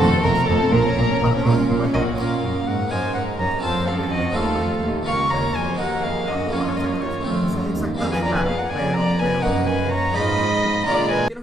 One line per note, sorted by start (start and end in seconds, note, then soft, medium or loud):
0.00 0.22 F2 medium
0.00 0.11 A3 medium
0.00 0.69 A3 medium
0.00 0.69 C4 medium
0.00 0.69 F4 medium
0.00 0.22 A4 medium
0.00 0.23 A4 loud
0.12 0.24 C4 medium
0.23 0.32 F1 medium
0.23 0.32 F2 medium
0.23 0.46 F2 medium
0.23 0.36 A3 medium
0.23 0.47 A#4 medium
0.23 0.48 A#4 medium
0.23 0.48 A#5 loud
0.37 0.48 C4 medium
0.47 0.57 F1 medium
0.47 0.56 F2 medium
0.47 0.71 F2 medium
0.47 0.60 A3 medium
0.47 0.73 A4 medium
0.47 0.72 A5 loud
0.61 0.73 C4 medium
0.72 0.81 A#1 medium
0.72 0.80 A#2 medium
0.72 0.95 A#2 medium
0.72 0.84 A#3 medium
0.72 1.46 A#4 medium
0.72 1.44 A#5 loud
0.85 0.97 C#4 medium
0.97 1.05 A#1 medium
0.97 1.05 A#2 medium
0.97 1.19 A#2 medium
0.97 1.09 A#3 medium
1.10 1.22 C#4 medium
1.21 1.29 A#1 medium
1.21 1.29 A#2 medium
1.21 1.43 A#2 medium
1.21 1.33 A#3 medium
1.34 1.46 C#4 medium
1.46 1.54 A#1 medium
1.46 1.54 A#2 medium
1.46 1.68 A#2 medium
1.46 1.58 A#3 medium
1.46 1.99 C#4 medium
1.46 1.99 F4 medium
1.59 1.71 C#4 medium
1.70 1.79 A#1 medium
1.70 1.78 A#2 medium
1.70 1.92 A#2 medium
1.70 1.82 A#3 medium
1.83 1.95 C#4 medium
1.94 2.03 A#1 medium
1.94 2.02 A#2 medium
1.94 2.16 A#2 medium
1.94 2.07 A#3 medium
1.94 2.17 F#4 medium
1.94 2.02 D#5 medium
2.08 2.20 C#4 medium
2.15 2.41 A#2 soft
2.15 2.86 A#3 soft
2.15 2.88 C#4 soft
2.15 2.87 C#4 soft
2.15 2.89 F4 soft
2.15 2.66 A#4 soft
2.15 2.68 F5 soft
2.20 2.41 A#2 soft
2.20 2.88 A#3 soft
2.43 2.67 F#2 soft
2.43 2.65 F#2 soft
2.67 2.91 G#2 soft
2.67 2.89 G#2 soft
2.67 2.75 A#4 soft
2.67 2.92 F#5 medium
2.88 2.99 F#2 soft
2.88 3.13 A#3 soft
2.88 3.60 D#4 soft
2.88 3.62 D#4 medium
2.88 3.61 A#4 soft
2.88 3.14 G#5 medium
2.92 3.14 F#2 soft
2.92 3.63 A#3 soft
2.92 3.15 C5 medium
3.14 3.23 G#2 soft
3.14 3.37 G#2 soft
3.14 3.40 A#4 medium
3.14 3.22 F#5 medium
3.39 3.47 F#2 medium
3.39 3.61 F#2 soft
3.39 3.48 C#5 medium
3.39 3.62 A#5 medium
3.59 3.87 F2 medium
3.59 3.85 C4 soft
3.59 4.31 F4 soft
3.59 4.32 A4 soft
3.59 3.86 A5 medium
3.63 3.85 F2 soft
3.63 4.35 C4 medium
3.63 4.35 F4 soft
3.63 3.87 C5 medium
3.86 4.11 F#2 medium
3.86 4.09 F#2 soft
3.86 4.12 A4 medium
3.86 3.95 F5 medium
4.10 4.34 F2 soft
4.10 4.33 F2 soft
4.10 4.35 F#4 medium
4.10 4.36 D#5 medium
4.31 4.58 D#2 medium
4.31 5.03 C4 soft
4.31 5.03 F4 soft
4.31 5.04 A4 soft
4.31 4.82 A4 medium
4.35 4.57 D#2 soft
4.35 5.06 A3 medium
4.35 5.06 F4 medium
4.35 4.83 F5 medium
4.59 4.83 F2 medium
4.59 4.81 F2 soft
4.83 5.07 D#2 medium
4.83 5.05 D#2 soft
5.03 5.73 A#3 soft
5.03 5.76 F4 soft
5.03 5.77 A#4 soft
5.03 5.32 C#6 medium
5.07 5.31 C#2 medium
5.07 5.29 C#2 soft
5.07 5.78 A#3 medium
5.07 5.78 F4 medium
5.07 5.15 F5 medium
5.30 5.53 D#2 soft
5.30 5.55 D#2 medium
5.30 5.55 C#5 medium
5.30 5.57 A#5 medium
5.55 5.79 F2 soft
5.55 5.77 F2 soft
5.55 5.79 C5 medium
5.55 5.79 G#5 medium
5.74 6.00 A#3 soft
5.74 6.49 D#4 soft
5.74 6.50 F#4 soft
5.78 6.01 D#2 soft
5.78 6.03 D#2 medium
5.78 6.51 A#3 soft
5.78 6.52 F#4 medium
5.78 6.03 A#4 medium
5.78 6.05 F#5 medium
6.03 6.28 F2 soft
6.03 6.26 F2 soft
6.03 6.28 G#4 medium
6.03 6.29 F5 medium
6.27 6.52 F#2 soft
6.27 6.50 F#2 soft
6.27 6.52 F#4 medium
6.27 6.54 D#5 medium
6.49 6.77 F2 medium
6.49 6.74 A#3 soft
6.49 7.24 A#3 soft
6.49 7.22 C#4 soft
6.49 7.24 F4 medium
6.49 7.23 F4 soft
6.53 6.75 F2 soft
6.53 7.25 F4 medium
6.53 6.62 C#5 soft
6.60 6.70 D#5 soft
6.68 6.78 C#5 medium
6.76 7.00 F#2 soft
6.76 6.99 F#2 soft
6.76 6.86 D#5 soft
6.85 6.94 C#5 soft
6.93 7.02 D#5 soft
7.01 7.09 D#2 soft
7.01 7.24 D#2 soft
7.01 7.26 C#5 medium
7.21 7.47 A3 soft
7.21 7.48 C4 soft
7.21 7.96 F4 soft
7.25 7.49 F2 soft
7.25 7.48 F2 soft
7.25 7.79 A3 soft
7.25 7.78 F4 medium
7.49 7.57 F#2 soft
7.49 7.73 F#2 soft
7.74 7.98 D#2 medium
7.74 7.97 D#2 soft
7.95 8.63 F2 medium
7.95 9.37 A#3 soft
7.95 9.38 D4 soft
7.95 9.39 G#4 soft
7.95 8.10 G#4 medium
7.99 8.60 F2 soft
7.99 8.07 A#3 medium
7.99 8.07 D4 soft
7.99 8.10 F5 medium
8.10 8.22 B4 medium
8.10 8.16 G#5 medium
8.22 8.31 A#3 soft
8.22 8.31 D4 soft
8.22 8.35 D5 medium
8.22 8.34 A#5 medium
8.34 8.47 B4 medium
8.34 8.46 G#5 medium
8.46 8.55 A#3 soft
8.46 8.55 D4 soft
8.46 8.59 G#4 medium
8.46 8.60 F5 medium
8.58 8.71 A#4 medium
8.58 8.71 F#5 medium
8.70 9.35 F2 medium
8.70 9.32 F2 soft
8.70 8.80 A#3 soft
8.70 8.80 D4 soft
8.70 8.93 D5 medium
8.70 8.95 G#5 medium
8.94 9.04 A#3 soft
8.94 9.19 D5 medium
8.94 9.20 A#5 medium
9.19 9.28 A#3 soft
9.19 9.28 D4 soft
9.19 9.43 B4 medium
9.19 9.44 G#5 medium
9.40 10.07 F#2 medium
9.40 10.11 A#3 soft
9.40 10.12 D#4 soft
9.40 10.13 F#4 soft
9.40 9.67 A#4 medium
9.40 9.68 F#5 medium
9.44 10.04 F#2 soft
9.44 9.52 A#3 medium
9.44 9.52 D#4 medium
9.67 9.75 A#3 soft
9.67 9.77 D#4 soft
9.67 9.91 B4 medium
9.67 9.90 G#5 medium
9.91 10.00 A#3 soft
9.91 10.00 D#4 medium
9.91 10.15 C#5 medium
9.91 10.17 A#5 medium
10.11 10.79 G#2 medium
10.11 10.82 G#3 soft
10.11 10.84 D#4 soft
10.11 10.85 F4 soft
10.11 10.85 B5 medium
10.15 10.76 G#2 soft
10.15 10.23 F3 soft
10.15 10.25 D#4 medium
10.15 10.88 D#5 medium
10.39 10.47 F3 medium
10.39 10.49 D#4 soft
10.63 10.71 F3 medium
10.63 10.72 D#4 soft
10.83 11.28 G#3 soft
10.83 11.28 D4 soft
10.83 11.28 F4 soft
10.83 11.11 D5 medium
10.83 11.10 A#5 medium
10.87 11.28 A#2 soft
10.87 11.28 A#2 medium
10.87 11.28 G#3 medium
10.87 11.28 D4 medium
11.10 11.28 B4 medium
11.10 11.28 G#5 medium